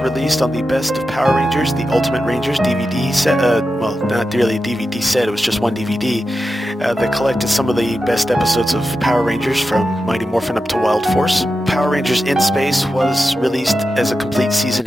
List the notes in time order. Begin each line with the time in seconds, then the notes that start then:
Already playing: D#2 D#3 C4 C5 D#5 F5 F#5
0.23 D#3
0.56 C4
0.89 C5
1.25 E2 G#5
1.61 C#3
1.92 C#4 E5
2.27 G#4
2.59 F#2 D#5
2.95 C#3
3.29 C#4 C#5
3.66 A4
4.01 G#2 C5
4.41 G#3
4.79 C4
5.15 G#4
5.52 G#2
5.89 G#3
6.26 C4
6.62 G#4
6.97 C#2 E5
7.35 G#2
7.69 C#4
8.02 G#4 F#5
8.35 E2 G#5
8.71 C#3
9.04 C#4 B5
9.40 G#4
9.73 F#2 A5
10.09 F#3
10.42 D#4
10.73 F#4 G#5
11.05 F#2 F#5
11.41 F#3
11.72 D#4
12.05 F#4
12.36 G2 G5
12.70 C#3
13.01 C#4 F5
13.36 A#4
13.67 G#2 E5
14.02 C#4 G#4
14.35 G#2 D#5
14.72 C4 G#4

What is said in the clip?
released on the Best of Power Rangers, the Ultimate Rangers DVD set. Uh, well, not really a DVD set; it was just one DVD uh, that collected some of the best episodes of Power Rangers from Mighty Morphin up to Wild Force. Power Rangers in Space was released as a complete season